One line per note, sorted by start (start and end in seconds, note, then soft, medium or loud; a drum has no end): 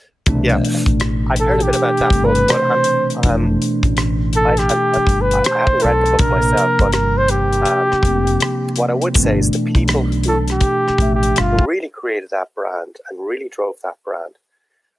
0.26 0.59 C2 loud
0.26 2.08 B2 medium
0.26 2.08 E3 medium
0.26 2.09 A3 medium
0.26 2.09 D4 medium
0.26 kick medium
0.26 closed hi-hat medium
0.49 closed hi-hat soft
0.65 closed hi-hat medium
0.86 1.71 A1 medium
0.86 kick medium
0.86 closed hi-hat soft
1.00 cross-stick medium
1.00 closed hi-hat medium
1.36 1.64 A4 medium
1.36 closed hi-hat medium
1.60 2.27 G4 medium
1.60 closed hi-hat soft
1.73 closed hi-hat medium
1.97 muted fretless electric bass stroke soft
1.97 closed hi-hat soft
2.10 2.43 G1 medium
2.10 3.23 C3 soft
2.10 3.22 E3 soft
2.10 3.23 A3 soft
2.10 3.24 C4 soft
2.10 kick medium
2.10 closed hi-hat medium
2.26 2.52 B4 medium
2.35 closed hi-hat soft
2.48 3.10 C5 medium
2.48 cross-stick loud
2.48 closed hi-hat medium
2.84 closed hi-hat medium
3.10 closed hi-hat soft
3.23 3.56 F1 loud
3.23 6.15 B2 medium
3.23 6.15 E3 medium
3.23 6.16 A3 medium
3.23 6.17 D4 medium
3.23 kick medium
3.23 closed hi-hat medium
3.62 closed hi-hat medium
3.83 4.67 A1 medium
3.83 kick medium
3.83 closed hi-hat soft
3.97 cross-stick medium
3.97 closed hi-hat medium
4.33 4.60 A4 medium
4.33 closed hi-hat medium
4.57 5.23 G4 medium
4.57 cross-stick soft
4.57 closed hi-hat soft
4.69 closed hi-hat medium
4.94 muted fretless electric bass stroke soft
4.94 closed hi-hat soft
5.07 5.40 G1 medium
5.07 kick medium
5.07 closed hi-hat medium
5.21 5.47 B4 medium
5.31 closed hi-hat soft
5.44 5.84 C5 medium
5.44 cross-stick loud
5.44 closed hi-hat medium
5.67 kick medium
5.80 6.21 A4 medium
5.80 closed hi-hat medium
5.84 6.15 B1 medium
6.06 closed hi-hat soft
6.19 6.52 A#1 medium
6.19 8.00 C3 medium
6.19 8.01 F3 soft
6.19 8.01 A#3 soft
6.19 8.02 D4 medium
6.19 6.93 A#4 loud
6.19 kick loud
6.19 closed hi-hat medium
6.42 closed hi-hat soft
6.57 closed hi-hat medium
6.79 7.64 G1 medium
6.79 kick medium
6.79 closed hi-hat soft
6.92 7.19 A#4 medium
6.92 cross-stick medium
6.92 closed hi-hat medium
7.17 7.32 C5 medium
7.28 8.78 G4 medium
7.28 closed hi-hat medium
7.53 closed hi-hat soft
7.65 closed hi-hat medium
7.92 muted fretless electric bass stroke soft
7.92 cross-stick soft
8.03 8.36 F1 medium
8.03 9.15 C3 soft
8.03 9.16 F3 soft
8.03 9.16 A#3 soft
8.03 9.16 C4 medium
8.03 kick medium
8.03 closed hi-hat medium
8.27 closed hi-hat soft
8.40 cross-stick loud
8.40 closed hi-hat medium
8.76 closed hi-hat medium
9.02 closed hi-hat soft
9.14 9.48 G1 loud
9.14 10.96 B2 medium
9.14 10.97 E3 medium
9.14 10.98 A3 medium
9.14 9.25 C4 medium
9.14 kick loud
9.14 closed hi-hat medium
9.25 11.01 D4 medium
9.53 closed hi-hat medium
9.75 10.60 B1 medium
9.75 kick medium
9.75 closed hi-hat soft
9.88 cross-stick medium
9.88 closed hi-hat medium
10.12 closed hi-hat soft
10.23 closed hi-hat medium
10.28 10.38 A4 medium
10.48 cross-stick soft
10.48 closed hi-hat soft
10.52 11.10 G4 medium
10.61 kick medium
10.61 closed hi-hat medium
10.88 muted fretless electric bass stroke soft
10.88 cross-stick soft
10.98 11.32 A1 medium
10.98 11.66 B2 soft
10.98 11.66 F3 soft
10.98 11.66 A3 soft
10.98 11.66 E5 medium
10.98 kick medium
10.98 closed hi-hat soft
11.15 11.41 G4 medium
11.23 closed hi-hat soft
11.36 11.59 G1 medium
11.36 11.66 F4 medium
11.36 cross-stick loud
11.36 closed hi-hat medium
11.59 kick medium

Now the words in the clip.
yeah, I've heard a bit about that book, but I'm um, I, I'm, I, I haven't read the book myself, but um, what I would say is the people who who really created that brand and really drove that brand